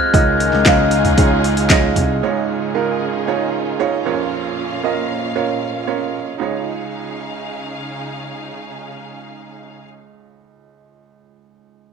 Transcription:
Already playing: C3 G#3 C4 F4 G#4 C5 D#5 F5 F6
0.12 C#2 G#2 C#3 D#3 C#4 D#4 F4 G#4 C#5 D#5, kick, open hi-hat
0.40 open hi-hat
0.53 C#2, snare
0.66 C#2 D#4 F4 G#4 C#5 F5, kick, snare, clap, open hi-hat
0.91 open hi-hat
1.05 floor tom, open hi-hat
1.18 C#2 D#4 F4 G#4 C#5 F5, kick, open hi-hat
1.44 open hi-hat
1.57 open hi-hat
1.70 D#4 F4 G#4 C#5 D#5, kick, snare, clap, open hi-hat
1.96 C2, floor tom, open hi-hat
2.23 C#2 G#2 C#3 C#4 D#4 F4 G#4 C#5
2.74 D#4 F4 G#4 A#4
3.27 D#4 F4 G#4 C#5
3.79 D#4 F4 G#4 C#5
4.05 A#1 F2 A#2 A#3 C#4 F4 A#4 C#5 F5
4.83 C#4 F4 A#4 D#5
5.35 C#4 F4 A#4 C#5
5.87 C#4 F4 A#4 C#5
6.38 C#2 C#3 C#4 D#4 F4 G#4 C#5 F5

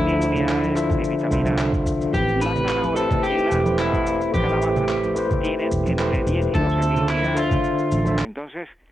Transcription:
Already playing: D2 D3 F3 D4 E4 F4 C5 E5
0.09 shaker
0.22 shaker
0.36 low conga, shaker
0.49 clap, shaker
0.63 high conga, shaker
0.75 D3 D4 F4 C5 E5, clap, shaker
0.90 kick, low conga, shaker
1.04 shaker
1.19 shaker
1.30 C2 D3 D4 F4 C5 E5, kick, shaker
1.45 high conga, shaker
1.58 clap, shaker
1.73 kick, shaker
1.86 kick, shaker
2.01 shaker
2.11 A1 A3 E4 G4 B4, kick, high conga, shaker
2.16 C4
2.28 shaker
2.41 B4, shaker
2.56 low conga, shaker
2.68 clap, shaker
2.83 high conga, shaker
2.94 A3 E4 G4 A4 B4, shaker
2.98 C5
3.11 kick, low conga, shaker
3.23 G4, shaker
3.38 shaker
3.51 E1, shaker
3.64 A3 E4 G4 B4, high conga, shaker
3.68 C5
3.79 E4, clap, shaker
3.93 kick, shaker
4.06 shaker
4.21 shaker
4.32 A1 A3 E4 G4 B4, kick, high conga, shaker
4.36 C5
4.49 shaker
4.62 shaker
4.76 low conga, shaker
4.89 clap, shaker
5.04 high conga, shaker
5.15 A3 E4 G4 B4, shaker
5.19 C5
5.31 kick, low conga, shaker
5.44 shaker
5.59 shaker
5.71 E1, kick, shaker
5.86 high conga, shaker
5.98 A3 E4 G4 B4 C5, clap, shaker
6.13 kick, shaker
6.27 E1, shaker
6.42 shaker
6.52 D2 D3 D4 F4 A4 C5, kick, high conga, shaker
6.56 E5
6.69 shaker
6.82 shaker
6.96 low conga, shaker
7.09 E4, clap, shaker
7.23 high conga, shaker
7.35 D3 D4 F4 C5, shaker
7.39 E5
7.51 kick, low conga, shaker
7.64 shaker
7.79 shaker
7.92 A1, shaker
8.04 D3 D4 F4 C5 E5, high conga, shaker
8.19 clap, shaker

